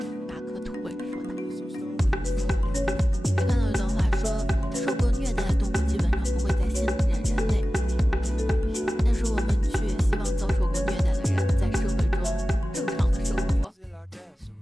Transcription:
Already playing: A3 D4 F#4 B4
0.74 D4
1.00 B3
1.13 E4
1.25 F#3
1.38 F#4
1.74 D4
1.99 F#1 F#3 A3 C#4 F#4 C#5, kick, shaker
2.13 cross-stick
2.24 B4, shaker
2.39 shaker
2.49 kick, cross-stick, shaker
2.63 E3
2.74 C#4 C#5, shaker
2.88 cross-stick, shaker
2.99 kick, shaker
3.13 F#3, shaker
3.25 F#2, shaker
3.38 B4, cross-stick, shaker
3.49 C#4, kick, shaker
3.63 A3
3.74 F#1 C#3, cross-stick, shaker
3.89 shaker
3.99 F#3, kick, shaker
4.13 cross-stick
4.24 E5, shaker
4.39 shaker
4.49 kick, cross-stick, shaker
4.63 E3
4.74 C#4 B4, shaker
4.88 cross-stick, shaker
4.99 E1, kick, shaker
5.13 F#3, shaker
5.25 shaker
5.38 cross-stick, shaker
5.49 C#4, kick, shaker
5.63 A3, shaker
5.74 C#2 C#3, cross-stick, shaker
5.89 shaker
5.99 B1 B3 D4 B4, kick, shaker
6.13 cross-stick
6.25 B4, shaker
6.39 shaker
6.49 kick, cross-stick, shaker
6.63 A3
6.74 F#4 C#5, shaker
6.88 cross-stick, shaker
6.99 kick, shaker
7.13 B3, shaker
7.24 F#1, shaker
7.38 A4, cross-stick, shaker
7.49 F#4, kick, shaker
7.63 D4
7.74 B1 F#3, cross-stick, shaker
7.89 shaker
7.99 B3 E4, kick, shaker
8.13 cross-stick
8.25 shaker
8.38 A4, shaker
8.49 A4, kick, cross-stick, shaker
8.63 A3
8.74 F#4, shaker
8.88 cross-stick, shaker
8.99 A1, kick, shaker
9.13 B3, shaker
9.25 shaker
9.38 cross-stick, shaker
9.49 F#4, kick, shaker
9.63 D4, shaker
9.74 F#1 F#3, cross-stick, shaker
9.89 shaker
9.99 F#1 F#3 A3 C#4 F#4 C#5, kick, shaker
10.13 cross-stick
10.24 B4, shaker
10.39 shaker
10.49 kick, cross-stick, shaker
10.63 E3
10.74 C#4 C#5, shaker
10.88 cross-stick, shaker
10.99 kick, shaker
11.13 F#3, shaker
11.24 F#2, shaker
11.38 B4, cross-stick, shaker
11.49 C#4, kick, shaker
11.63 A3
11.74 F#1 C#3, cross-stick, shaker
11.89 shaker
11.99 F#3, kick, shaker
12.13 cross-stick
12.24 E5, shaker
12.39 shaker
12.49 kick, cross-stick, shaker
12.63 E3
12.74 C#4 B4, shaker
12.88 cross-stick, shaker
12.99 E1, kick, shaker
13.13 F#3, shaker
13.25 shaker
13.38 cross-stick, shaker
13.49 C#4, kick, shaker

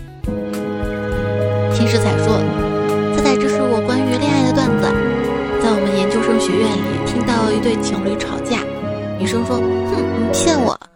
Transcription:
0.26 G#2 G#3 G#4 B4 D#5 G#5
0.63 G#3
1.01 G#4
1.38 D#5
1.76 G#4 A#4
2.11 D#3
2.48 G#2 G#4
2.82 G#3
3.17 G#4
3.53 D#5
3.90 D#4 G#4
4.27 D#3
4.65 C#2 C#3 G#3 G#4 A#4 C#5 B5
5.04 B3
5.40 G#4
5.77 C#5
6.14 F#4 G#4
6.52 G#2
6.91 C#2 E4
7.28 B3
7.67 G#4 C#5
8.05 B4 C#5
8.43 G#4 C#5
8.82 G#2 D#5
9.19 F#2 E3 F#4 C#5 A#5
9.40 E5
9.57 A#3 F#5
9.76 A#5
9.94 E4 A#4 F#5
10.12 E5
10.30 C#5
10.50 E5

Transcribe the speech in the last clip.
秦世彩说：“彩彩，这是我关于恋爱的段子。在我们研究生学院里，听到一对情侣吵架，女生说：‘哼，你骗我。’